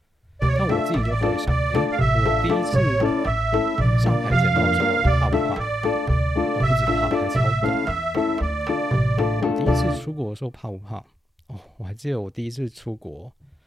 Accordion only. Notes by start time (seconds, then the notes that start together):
0.41 D5
0.48 C#5
0.55 D5
0.69 E5
0.95 D5
1.03 E5
1.10 D5
1.49 D5
1.92 F5
2.00 E5
2.50 D5
2.75 C#5
3.04 D5
3.26 E5
3.80 D5
4.07 D5
4.31 F5
5.07 D5
5.33 E5
5.59 D5
6.08 D5
6.63 E5
7.12 D5
7.35 E5
7.63 F5
7.87 E5
8.16 E5
8.41 D5
9.66 D5